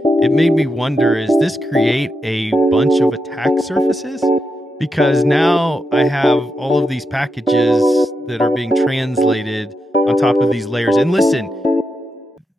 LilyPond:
\new Staff \with { instrumentName = "Tonewheel organ" } { \time 4/4 \key fis \phrygian \tempo 4 = 97 <d' e' g'>4 r8 <d' e' g'>16 r16 <d' e' g'>16 r8 <d' e' g'>16 r4 | <cis' fis' a'>4 r8 <cis' fis' a'>16 r16 <cis' fis' a'>16 r8 <cis' fis' a'>16 r4 | <d' fis' a'>4 r8 <d' fis' a'>16 r16 <d' fis' a'>16 r8 <d' fis' a'>16 r4 | <d' fis' b'>4 r8 <d' fis' b'>16 r16 <cis' fis' a'>16 r8 <cis' fis' a'>16 r4 |
<d' g' b'>4 r8 <d' g' b'>16 r16 <cis' e' a'>16 r8 <cis' e' a'>16 r4 | }